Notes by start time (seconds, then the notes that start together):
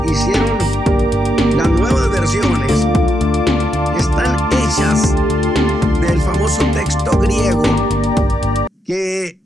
Already playing: A#3 D4 G4 D5 A#5 D6
0.08 G1, closed hi-hat
0.21 closed hi-hat
0.34 G1, snare, closed hi-hat
0.47 closed hi-hat
0.60 G1, open hi-hat
0.73 closed hi-hat
0.86 G1 A#3 D4 G4, kick, closed hi-hat
0.99 closed hi-hat
1.12 G1, closed hi-hat
1.25 closed hi-hat
1.38 G1, snare, closed hi-hat
1.51 closed hi-hat
1.65 G1, kick, closed hi-hat
1.77 closed hi-hat
1.90 G1, kick, closed hi-hat
2.04 closed hi-hat
2.17 G1, closed hi-hat
2.30 closed hi-hat
2.43 G1, snare, closed hi-hat
2.55 closed hi-hat
2.69 D2 A3 D4 F4 A5, open hi-hat
2.82 closed hi-hat
2.95 kick, closed hi-hat
3.08 closed hi-hat
3.21 D2, closed hi-hat
3.34 closed hi-hat
3.47 D2, snare, closed hi-hat
3.60 closed hi-hat
3.73 D2, closed hi-hat
3.86 closed hi-hat
3.99 D2, kick, closed hi-hat
4.12 closed hi-hat
4.25 D2, closed hi-hat
4.38 closed hi-hat
4.51 D2, snare, closed hi-hat
4.64 closed hi-hat
4.77 D2 A3 D4 G4 C6, open hi-hat
4.91 closed hi-hat
5.04 D2, kick, closed hi-hat
5.17 closed hi-hat
5.30 D2, closed hi-hat
5.43 closed hi-hat
5.56 D2, snare, closed hi-hat
5.69 closed hi-hat
5.82 D2, kick, closed hi-hat
5.95 closed hi-hat
6.08 D2, kick, closed hi-hat
6.21 closed hi-hat
6.34 D2, closed hi-hat
6.47 closed hi-hat
6.60 D2, snare, closed hi-hat
6.73 closed hi-hat
6.86 D2, closed hi-hat
6.99 closed hi-hat
7.12 G1 A#3 D4 G4 A#5 D6, kick, closed hi-hat
7.26 closed hi-hat
7.38 G1, closed hi-hat
7.52 closed hi-hat
7.64 G1, snare, closed hi-hat
7.77 closed hi-hat
7.90 G1, closed hi-hat
8.04 closed hi-hat
8.17 G1, kick, closed hi-hat
8.30 closed hi-hat
8.43 G1, closed hi-hat
8.56 closed hi-hat